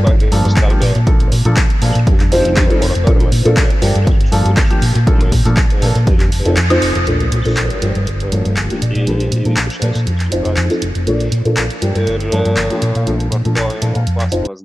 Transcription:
0.07 G1, kick, closed hi-hat, shaker
0.20 closed hi-hat, shaker
0.32 G2 F3 A#3 D4 A4, open hi-hat
0.45 G2, closed hi-hat, shaker
0.56 G1, kick, clap, closed hi-hat
0.70 F3 A#3 D4 G4, closed hi-hat, shaker
0.82 A#2, open hi-hat
0.95 A#2, closed hi-hat, shaker
1.07 A#1 F3 A#3 D4 A4, kick, closed hi-hat, shaker
1.20 closed hi-hat, shaker
1.32 A#2, open hi-hat
1.45 A#2 F3 A#3 D4 A4, closed hi-hat, shaker
1.57 A#1, kick, clap, closed hi-hat
1.70 closed hi-hat, shaker
1.82 A#2 F3 A#3 D4 A4, open hi-hat
1.95 A#2, closed hi-hat, shaker
2.07 kick, closed hi-hat, shaker
2.20 clap, closed hi-hat, shaker
2.32 F1 F3 C4 D#4 C5, open hi-hat
2.45 F1, closed hi-hat, shaker
2.57 kick, clap, closed hi-hat
2.70 F3 C4 D#4 A4, closed hi-hat, shaker
2.82 F1, open hi-hat
2.95 F1, closed hi-hat, shaker
3.06 F3 A#3 D4 A4, kick, closed hi-hat, shaker
3.20 closed hi-hat, shaker
3.32 A#2, open hi-hat
3.45 A#2 F3 A#3 D4 A4, closed hi-hat, shaker
3.57 A#1, kick, clap, closed hi-hat
3.70 closed hi-hat, shaker
3.81 G2 F3 A#3 D4 G4, open hi-hat
3.95 G2, closed hi-hat, shaker
4.07 G1, kick, closed hi-hat, shaker
4.21 closed hi-hat, shaker
4.32 G2 F3 A#3 D4 A4, open hi-hat
4.45 G2, closed hi-hat, shaker
4.57 G1, kick, clap, closed hi-hat
4.70 F3 A#3 D4 G4, closed hi-hat, shaker
4.82 A#2, open hi-hat
4.95 A#2, closed hi-hat, shaker
5.07 A#1 F3 A#3 D4 A4, kick, closed hi-hat, shaker
5.21 closed hi-hat, shaker
5.32 A#2, kick, open hi-hat
5.45 A#2 F3 A#3 D4 A4, closed hi-hat, shaker
5.57 A#1, kick, clap, closed hi-hat
5.70 closed hi-hat, shaker
5.82 A#2 F3 A#3 D4 A4, open hi-hat
5.95 A#2, closed hi-hat, shaker
6.07 kick, closed hi-hat, shaker
6.20 clap, closed hi-hat, shaker
6.32 F1, open hi-hat
6.45 F1 F3 C4 D#4 A4, closed hi-hat, shaker
6.57 F2, clap, closed hi-hat, shaker
6.70 F3 C4 D#4 C5, closed hi-hat, high woodblock, shaker
6.82 F1, open hi-hat
6.95 F1, closed hi-hat, shaker
7.07 A#1 F3 A#3 D4 A4 D5, closed hi-hat, sub drop
7.20 closed hi-hat
7.32 A#2, closed hi-hat
7.45 A#2 F3 A#3 D4 A4, closed hi-hat
7.57 A#1, clap, closed hi-hat
7.70 closed hi-hat
7.82 G2 F3 A#3 D4 G4, closed hi-hat
7.95 G2, closed hi-hat
8.07 G1, closed hi-hat
8.20 closed hi-hat
8.32 G2 F3 A#3 D4 A4, closed hi-hat
8.45 G2, closed hi-hat
8.57 G1, clap, closed hi-hat
8.70 F3 A#3 D4 G4, closed hi-hat
8.82 A#2 D5, closed hi-hat
8.95 A#2 D5, closed hi-hat
9.07 A#1 F3 A#3 D4 A4 C5, closed hi-hat
9.20 closed hi-hat
9.32 A#2, closed hi-hat
9.45 A#2 F3 A#3 D4 A4, closed hi-hat
9.57 A#1, clap, closed hi-hat
9.70 closed hi-hat
9.82 A#2 F3 A#3 D4 A4, closed hi-hat
9.95 A#2, closed hi-hat
10.07 F2, closed hi-hat
10.20 clap, closed hi-hat
10.32 F1 F3 C4 D#4 C5, closed hi-hat
10.45 F1, closed hi-hat
10.57 F2, clap, closed hi-hat
10.70 F3 C4 D#4 A4, closed hi-hat
10.82 F1, closed hi-hat
10.95 F1, closed hi-hat
11.07 A#1 F3 A#3 D4 A4 D5, closed hi-hat
11.20 closed hi-hat
11.32 A#2, closed hi-hat
11.45 A#2 F3 A#3 D4 A4, closed hi-hat
11.57 A#1, clap, closed hi-hat
11.70 closed hi-hat
11.82 G2 F3 A#3 D4 G4, closed hi-hat
11.95 G2, closed hi-hat
12.07 G1, closed hi-hat
12.20 closed hi-hat
12.32 G2 F3 A#3 D4 A4, closed hi-hat
12.45 G2, closed hi-hat
12.57 G1, clap, closed hi-hat
12.70 F3 A#3 D4 G4, closed hi-hat
12.82 A#2, closed hi-hat
12.95 A#2 F5, closed hi-hat
13.07 A#1 F3 A#3 D4 A4, closed hi-hat
13.20 closed hi-hat
13.32 A#2, closed hi-hat
13.45 A#2 F3 A#3 D4 A4, closed hi-hat
13.56 A#1, clap, closed hi-hat
13.70 closed hi-hat
13.82 A#2 F3 A#3 D4 A4, closed hi-hat
13.95 A#2 F5, closed hi-hat
14.07 F2, closed hi-hat
14.20 clap, closed hi-hat
14.32 F1 F3 C4 D#4 C5, closed hi-hat

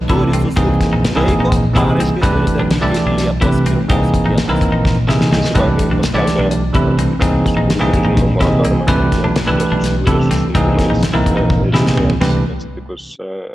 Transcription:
0.09 C3 E3 A3 D4 E4 G4 A4, kick, closed hi-hat
0.33 C2 C4, closed hi-hat
0.56 C2 E3 A#3 C4 D#4 G#4, kick, closed hi-hat
0.81 kick, snare, closed hi-hat
0.93 A#1 D#4
1.05 snare, closed hi-hat
1.15 C2 E3 A#3 C4 D#4 E4 G#4
1.28 kick, closed hi-hat
1.40 A#1 D#4
1.52 kick, closed hi-hat
1.74 C3 E3 A#3 C4 D#4 E4 G#4, kick, closed hi-hat
1.99 C2 C4, closed hi-hat
2.21 C2 E3 A3 C4 D4 G4 B4, kick, closed hi-hat
2.47 kick, closed hi-hat
2.59 B1 D4
2.71 snare, closed hi-hat
2.81 C2 E3 A3 D4 E4 G4 D5
2.94 snare, closed hi-hat
3.06 B1 D4
3.18 snare, closed hi-hat
3.41 C3 E3 A3 D4 E4 G4 B4, kick, closed hi-hat
3.65 C2 C4, closed hi-hat
3.89 C2 E3 A#3 C4 D#4 G#4, kick, closed hi-hat
4.14 kick, closed hi-hat
4.25 A#1 D#4
4.38 snare, closed hi-hat
4.48 C2 E3 A#3 C4 D#4 E4 A#4
4.61 kick, closed hi-hat
4.72 A#1 D#4
4.85 kick, snare
5.07 C3 E3 A#3 C4 D#4 E4 G#4 G#5, snare
5.21 snare
5.31 C2 C4 D#5, snare
5.44 snare
5.54 C2 E3 A3 C4 D4 G4 B4, kick, closed hi-hat
5.79 kick, closed hi-hat
5.91 B1 D4
6.03 snare, closed hi-hat
6.13 C2 E3 A3 D4 E4 G4 D5
6.26 muted fingered electric bass stroke, snare, closed hi-hat
6.39 B1 D4
6.51 closed hi-hat
6.72 C3 E3 A3 D4 E4 G4 B4, kick, closed hi-hat
6.98 C2 C4, closed hi-hat
7.20 C2 E3 A#3 C4 D#4 G#4, kick, closed hi-hat
7.46 kick, closed hi-hat
7.57 A#1 D#4
7.70 snare, closed hi-hat
7.79 C2 E3 A#3 C4 D#4 E4 G#4
7.93 kick, closed hi-hat
8.05 A#1 D#4
8.17 kick, closed hi-hat
8.40 C3 E3 A#3 C4 D#4 E4 G#4 D#5, kick, snare, closed hi-hat
8.64 C2 C4 G#5, closed hi-hat
8.87 C2 E3 A3 C4 D4 G4 B4, kick, closed hi-hat
9.12 kick, snare, closed hi-hat
9.24 B1 D4
9.36 snare, closed hi-hat
9.46 C2 E3 A3 D4 E4 G4 B4
9.60 muted fingered electric bass stroke, closed hi-hat
9.72 B1 D4
9.84 snare, closed hi-hat
10.06 C3 E3 A3 D4 E4 G4 A4, kick, closed hi-hat
10.31 C2 C4, snare, closed hi-hat
10.55 C2 E3 A#3 C4 D#4 G#4, kick, closed hi-hat
10.79 kick, snare, closed hi-hat
10.90 A#1 D#4
11.03 snare, closed hi-hat
11.13 C2 E3 A#3 C4 D#4 E4 A#4
11.26 muted fingered electric bass stroke, kick, closed hi-hat
11.37 A#1 D#4
11.50 kick, high tom
11.72 C3 E3 A#3 C4 D#4 E4 G#4, snare
11.87 snare
11.97 C2 C4, floor tom
12.10 floor tom
12.21 C2 E3 A3 C4 D4 G4 B4, snare, floor tom, crash

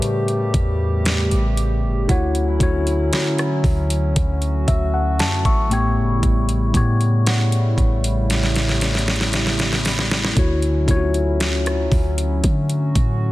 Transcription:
Already playing: A2 C#3 G3 A3 B3 G4 A#4 B4 F#5 G5 A5 C#6
0.02 closed hi-hat
0.28 closed hi-hat
0.54 E2, kick, closed hi-hat
1.05 snare, closed hi-hat
1.31 A1, closed hi-hat
1.57 closed hi-hat
1.84 G1
2.07 D2 D3 F#3 A3 C#4 E4 F#4 F#5, kick, closed hi-hat
2.11 C#5
2.35 closed hi-hat
2.59 D2 D3 A3 E4 F#4, kick, closed hi-hat
2.63 C#5
2.87 closed hi-hat
3.13 snare, closed hi-hat
3.38 cross-stick, closed hi-hat
3.64 D2, kick, open hi-hat
3.90 closed hi-hat
4.16 D2 F#4, kick, closed hi-hat
4.42 closed hi-hat
4.68 D2 E5, kick, closed hi-hat
4.94 A4 F#5
5.19 F#2 C#5 A5, snare, closed hi-hat
5.45 A1 E5 C#6, kick, closed hi-hat
5.69 A2 C#3 G3 A3 B3 E4 G4 G5, closed hi-hat
5.73 C#5
5.98 G1
6.23 A1, kick, closed hi-hat
6.49 closed hi-hat
6.73 A2 A3 B3 G4, kick, closed hi-hat
6.77 C#5
7.01 closed hi-hat
7.27 F#5, snare, closed hi-hat
7.52 closed hi-hat
7.78 A1, kick, closed hi-hat
8.04 closed hi-hat
8.30 snare, closed hi-hat
8.43 snare
8.55 snare, closed hi-hat
8.69 snare
8.81 snare, closed hi-hat
8.95 snare, closed hi-hat
9.08 snare
9.16 closed hi-hat
9.21 snare
9.33 snare, closed hi-hat
9.47 snare
9.59 snare, closed hi-hat
9.73 snare
9.85 snare, open hi-hat
9.99 snare
10.11 snare
10.25 snare
10.35 D2 D3 F#3 A3 C#4 E4 F#4, kick, closed hi-hat
10.39 C#5
10.62 closed hi-hat
10.87 D2 D3 A3 E4 F4, kick, closed hi-hat
10.91 C#5
10.96 F#4
11.14 closed hi-hat
11.40 snare, closed hi-hat
11.66 cross-stick, closed hi-hat
11.92 D2, kick, open hi-hat
12.18 closed hi-hat
12.44 D3 F#4, kick, closed hi-hat
12.69 closed hi-hat
12.95 A2, kick, closed hi-hat

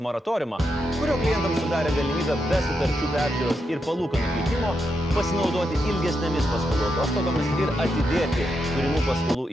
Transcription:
0.58 E1 E2 E3 G#3 B3 G#4 B4, kick, closed hi-hat, high conga, low conga
0.92 closed hi-hat
1.08 low conga
1.24 E2 E3, kick, closed hi-hat, high conga
1.41 low conga
1.56 snare, closed hi-hat, low conga
1.88 D2 D3, kick, closed hi-hat, high conga, low conga
2.05 low conga
2.20 closed hi-hat
2.53 E1 E2, kick, closed hi-hat, high conga, low conga
2.85 D2 D3, kick, closed hi-hat
3.17 B1 B2, closed hi-hat, high conga
3.34 low conga
3.50 snare, closed hi-hat, low conga
3.82 closed hi-hat, high conga, low conga
3.99 low conga
4.14 E1 E2, kick, closed hi-hat
4.46 E1 E2, kick, closed hi-hat, high conga, low conga
4.79 closed hi-hat
4.95 low conga
5.11 E2 E3, kick, closed hi-hat, high conga
5.27 low conga
5.43 snare, closed hi-hat, low conga
5.74 D2 D3, kick, closed hi-hat, high conga, low conga
5.91 low conga
6.08 closed hi-hat
6.39 E1 E2, kick, closed hi-hat, high conga, low conga
6.55 low conga
6.72 D2 D3, kick, closed hi-hat
6.87 low conga
7.03 B1 B2, closed hi-hat, high conga
7.35 D2 D3, high tom, low conga
7.52 high tom
7.67 A1 A2, high conga
7.84 snare, high conga
8.00 E1 E2, kick, low conga
8.16 snare, low conga
8.32 E1 E2, kick, closed hi-hat, crash, high conga, low conga
8.64 closed hi-hat
8.81 low conga
8.97 E2 E3, kick, closed hi-hat, high conga
9.13 low conga
9.29 snare, closed hi-hat, low conga

